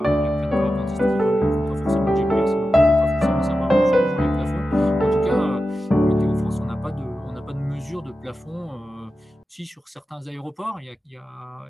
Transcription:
0.05 D2 D5
0.51 G3 B3 G4 C#5
0.99 G3 B3 G4 B4
1.19 A4
1.41 D2
1.85 G3 C#4 E4
2.07 G4
2.30 G3 C#4 E4 A4
2.74 D2 E5
3.21 F#3 C4 D4 D5
3.70 F#3 C4 D4 C5
3.93 B4
4.18 D2
4.72 G3 B3 D4
5.00 A4
5.30 G3 B3 D4 B4
5.90 D2 A2 F#3 A3 D4 F#4 D5

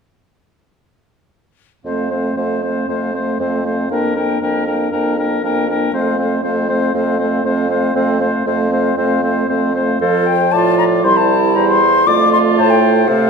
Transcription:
1.85 F2 A3 C4 C5 F5
2.11 A3 C4 C5 F5
2.37 F2 A3 C4 C5 F5
2.63 A3 C4 C5 F5
2.88 F2 A3 C4 C5 F5
3.14 A3 C4 C5 F5
3.40 F2 A3 C4 C5 F5
3.65 A3 C4 C5 F5
3.91 F2 A#3 D4 A#4 G5
4.16 A#3 D4 A#4 G5
4.42 F2 A#3 D4 A#4 G5
4.67 A#3 D4 A#4 G5
4.92 F2 A#3 D4 A#4 G5
5.17 A#3 D4 A#4 G5
5.43 F2 A#3 D4 A#4 G5
5.68 A#3 D4 A#4 G5
5.93 F2 A3 C4 C5 F5
6.18 A3 C4 C5 F5
6.43 F2 A3 C4 C5 F5
6.69 A3 C4 C5 F5
6.94 F2 A3 C4 C5 F5
7.18 A3 C4 C5 F5
7.44 F2 A3 C4 C5 F5
7.69 A3 C4 C5 F5
7.94 F2 A3 C4 C5 F5
8.20 A3 C4 C5 F5
8.46 F2 A3 C4 C5 F5
8.71 A3 C4 C5 F5
8.97 F2 A3 C4 C5 F5
9.22 A3 C4 C5 F5
9.47 F2 A3 C4 C5 F5
9.74 A3 C4 C5 F5
10.00 F2 F3 A4 C5 F5
10.26 G5
10.52 A2 F4 D5 A5
10.78 A#5
11.04 C2 G3 E4 C5 C6
11.17 A5
11.56 E2 C5 A#5
11.69 C6
12.06 F2 A3 F4 D5 D6
12.33 C6
12.58 A2 C5 A5
12.70 G5
13.08 C3 A3 A4 F5

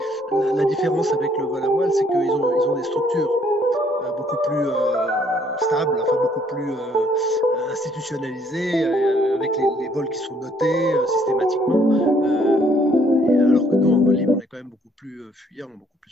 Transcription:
0.32 G4
0.78 F#4
0.98 G#4
1.10 A4
1.63 G4
2.09 F4
2.28 A4
2.43 B4
2.96 A#4
3.43 G#4
3.62 B4
3.74 D5
4.29 D5
4.75 C5
4.94 E5
5.08 F#5
5.62 A4
6.08 B4
6.95 A4
7.43 B4
8.73 E4
8.93 G4
9.41 A4
9.62 G4
10.61 B4
10.74 C5
10.94 B4
11.09 A4
11.28 G4
11.41 F#4
11.68 C4
11.74 A3 C#4
12.00 F4
12.06 D4 F#4
12.40 E4 G4
12.61 D4 F#4
12.93 C4 E4
13.28 B3 D4
13.72 G3 B3
14.06 G3 B3
14.28 B3 D4

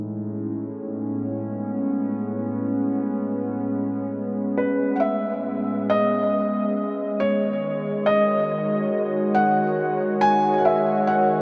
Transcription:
Already playing: A2 G#3 C#4 D#4
0.69 B3
4.57 B4
4.96 F#5
5.00 E5
5.90 D#5
7.14 D#3
7.20 C#5
7.38 C#5
8.06 D#5
8.24 F#4
9.35 F#5
10.21 G#5
10.58 F#5
10.65 E5
11.07 F#5

